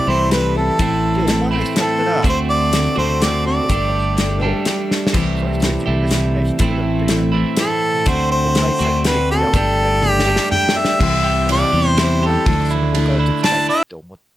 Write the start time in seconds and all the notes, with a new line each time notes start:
Already playing: E3 D5
0.07 C2 C3 E3 G3 A3 C4 E4 G4 A4 C5
0.30 G3 C4 E4 A4 B4, snare, closed hi-hat
0.55 G3 C4 E4 A4
0.79 A1 A2 E3 A3 C4 E4 A4, kick, closed hi-hat
1.27 A3 C4 E4 A4, snare, closed hi-hat
1.51 A2 E3 A3 C4 E4 A4
1.74 A3 C4 E4 A4, snare, closed hi-hat
1.80 A4
1.99 A3 C4 E4 A4
2.22 D2 D3 A3 C4 F#4 A4, kick, closed hi-hat
2.29 C5
2.50 D5
2.71 A3 C4 F#4 A4, snare, closed hi-hat
2.95 D2 A3 C4 F#4 A4 C5
3.00 D3
3.20 A3 C4 F#4 A4 D5, snare, closed hi-hat
3.45 C4 F#4 A4 D5
3.68 G1 G3 A3 D4 G4 A4, kick, closed hi-hat
4.17 G3 D4 G4 A4, snare, closed hi-hat
4.40 D4 G4 A4
4.44 G3 A3
4.65 G3 D4 G4 A4, snare, closed hi-hat
4.91 snare
5.07 snare
5.14 C2 C3 E3 G3 A3 C4 E4 G4 A4, kick, closed hi-hat, splash
5.61 G3 C4 E4 A4, snare, closed hi-hat
5.86 C2 C3 E3 A3 E4 G4
6.11 G3 C4 E4 A4, snare, closed hi-hat
6.59 A1 A2 E3 A3 C4 E4 A4, kick, closed hi-hat
7.08 A3 C4 E4 A4, snare, closed hi-hat
7.32 A2 E3 A3 C4 E4
7.57 A3 C4 E4 A4, snare, closed hi-hat
8.06 D2 D3 A3 C4 F#4 A4 C5, kick, closed hi-hat
8.31 C5
8.55 A3 C4 F#4 A4, snare, closed hi-hat
8.79 D2 D3 A3 C4 F#4
9.05 A3 C4 F#4 A4 B4, snare, closed hi-hat
9.30 C4 F#4 A4
9.54 G1 G3 A3 D4 G4 A4, kick, closed hi-hat
10.02 G3 D4 G4 A4, high tom
10.10 G4
10.20 snare
10.27 G3 A3 D4 G4 A4
10.36 snare
10.51 G3 D4 G4 A4 G5, mid tom
10.69 snare
10.76 D4 G4 A4 E5
10.85 snare
11.00 C2 C3 E3 G3 C4 E4 C5, kick, crash
11.24 G4
11.48 G3 C4 E4 C5 D5, ride
11.72 E2 G4
11.88 C5
11.97 G3 C4 E4 C5, snare, ride
12.02 C5
12.23 G4 A4
12.46 D2 D3 F3 A3 D4 E4 A4, kick, ride
12.71 E4
12.95 A3 D4 E4 A4, ride
13.19 E4
13.43 A3 D4 E4 A4 A5, snare, ride
13.69 E4 E5